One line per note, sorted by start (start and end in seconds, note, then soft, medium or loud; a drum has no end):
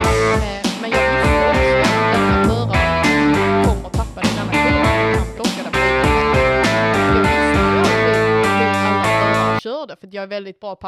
0.03 0.32 A1 loud
0.03 0.32 A2 loud
0.03 0.33 A3 loud
0.03 kick loud
0.03 open hi-hat medium
0.03 crash loud
0.33 muted overdriven electric guitar stroke medium
0.33 kick medium
0.33 open hi-hat medium
0.64 snare loud
0.64 open hi-hat medium
0.92 1.22 C2 loud
0.92 1.22 C3 medium
0.92 1.23 C4 medium
0.92 open hi-hat medium
1.23 1.53 D2 loud
1.23 1.52 D3 medium
1.23 1.52 D4 loud
1.23 kick loud
1.23 open hi-hat medium
1.52 1.82 C2 medium
1.52 1.82 C3 medium
1.52 1.82 C4 loud
1.52 kick medium
1.52 snare soft
1.52 open hi-hat medium
1.82 2.12 A1 medium
1.82 2.12 A2 medium
1.82 2.12 A3 loud
1.82 snare loud
1.82 open hi-hat medium
2.12 2.42 G1 loud
2.12 2.42 G2 medium
2.12 2.43 G3 medium
2.12 open hi-hat medium
2.29 kick medium
2.43 2.72 A1 medium
2.43 2.67 A2 medium
2.43 kick medium
2.43 open hi-hat medium
2.74 3.02 E2 loud
2.74 3.03 E3 loud
2.74 3.03 E4 loud
2.74 kick medium
2.74 open hi-hat medium
3.03 3.32 D2 medium
3.03 3.33 D3 loud
3.03 3.33 D4 loud
3.03 snare loud
3.03 open hi-hat medium
3.20 snare soft
3.34 3.62 G1 loud
3.34 3.63 G2 medium
3.34 3.63 G3 loud
3.34 open hi-hat medium
3.64 kick loud
3.64 open hi-hat medium
3.94 kick medium
3.94 snare soft
3.94 open hi-hat medium
4.24 4.52 A1 medium
4.24 4.48 A2 medium
4.24 snare loud
4.24 open hi-hat medium
4.53 4.82 D2 medium
4.53 4.82 D3 medium
4.53 4.83 D4 loud
4.53 open hi-hat medium
4.69 kick medium
4.83 5.12 A1 medium
4.83 5.12 A2 loud
4.83 5.13 A3 loud
4.83 kick medium
4.83 open hi-hat medium
5.14 muted overdriven electric guitar stroke medium
5.14 kick medium
5.14 open hi-hat medium
5.44 snare loud
5.44 open hi-hat medium
5.73 6.01 C2 loud
5.73 6.03 C3 medium
5.73 6.03 C4 loud
5.73 open hi-hat medium
6.03 6.32 D2 loud
6.03 6.33 D3 medium
6.03 6.33 D4 loud
6.03 kick loud
6.03 open hi-hat medium
6.34 6.62 C2 medium
6.34 6.63 C3 medium
6.34 6.63 C4 loud
6.34 kick medium
6.34 snare soft
6.34 open hi-hat medium
6.63 6.92 A1 medium
6.63 6.93 A2 medium
6.63 6.93 A3 loud
6.63 snare loud
6.63 open hi-hat medium
6.93 7.22 G1 loud
6.93 7.22 G2 medium
6.93 7.23 G3 loud
6.93 open hi-hat medium
7.09 kick medium
7.23 7.52 D2 loud
7.23 7.52 D3 medium
7.23 7.53 D4 loud
7.23 kick medium
7.23 open hi-hat medium
7.54 7.82 G1 loud
7.54 7.83 G2 loud
7.54 7.83 G3 loud
7.54 kick medium
7.54 open hi-hat medium
7.84 8.40 A1 loud
7.84 8.43 A2 medium
7.84 8.43 A3 loud
7.84 snare loud
7.84 open hi-hat medium
8.14 open hi-hat medium
8.43 9.00 G2 loud
8.43 9.02 G3 medium
8.43 9.03 G4 loud
8.43 open hi-hat medium
8.74 open hi-hat medium
9.03 9.59 A1 medium
9.03 9.59 A2 loud
9.03 9.59 A3 loud
9.03 open hi-hat medium
9.34 open hi-hat medium